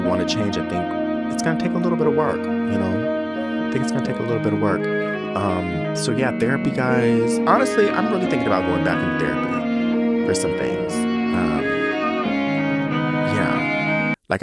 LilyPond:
<<
  \new Staff \with { instrumentName = "Viola" } { \time 3/4 \key ees \minor \tempo 4 = 90 ees'2. | ees'2.~ | ees'4 aes'8 ges'8 f'8 ees'8 | r4 bes'4 aes'8 ges'8 |
f'8 ees'8 des'8 ees'8 f'8 bes'8~ | bes'4 ges'4 aes'8 ges'8 | f'8 ees'8 ees'4 f'8 ees'8 | }
  \new Staff \with { instrumentName = "Ambient pad" } { \time 3/4 \key ees \minor << { <ees' ees''>2. | <ees' ees''>2.~ | <ees' ees''>2. | <ees' ees''>2.~ |
<ees' ees''>2.~ | <ees' ees''>2. | <ees' ees''>2. | } \\ { bes2.~ | bes2. | aes2. | bes'2.~ |
bes'2.~ | bes'2. | ces'2. | } >> }
  \new Staff \with { instrumentName = "Cello" } { \time 3/4 \key ees \minor bes2.~ | bes2. | aes2~ aes8 r8 | ges4 bes4 ees'4 |
des'4 ces'4 bes4 | ges4 bes4 ees'4 | des'4 ces'4 aes4 | }
  \new Staff \with { instrumentName = "Felt piano" } { \time 3/4 \key ees \minor ees''4 f''4. r8 | bes'4. ees''8 des''4 | ces''2 r4 | r2. |
r2. | r2. | r2. | }
  \new Staff \with { instrumentName = "Felt piano" } { \clef bass \time 3/4 \key ees \minor \tuplet 3/2 { f,8 f8 bes8 ees'8 ees''8 ees'8 bes8 f8 bes8 } | \tuplet 3/2 { ges,8 ges8 bes8 ees'8 ees''8 ees'8 bes8 ges8 bes8 } | \tuplet 3/2 { aes,8 ees8 aes8 ees'8 ees''8 ees'8 aes8 ees8 aes8 } | \tuplet 3/2 { ees,8 bes,8 aes,8 bes,8 ees'8 des'8 ees'8 bes,8 bes8 } |
\tuplet 3/2 { f,8 f8 ees8 f8 ees'8 des'8 ees'8 f8 bes8 } | \tuplet 3/2 { ges,8 ges8 f8 ges8 ees'8 des'8 ees'8 ges8 bes8 } | \tuplet 3/2 { aes,8 ees8 des8 ees8 ees'8 des'8 ees'8 ees8 ces'8 } | }
>>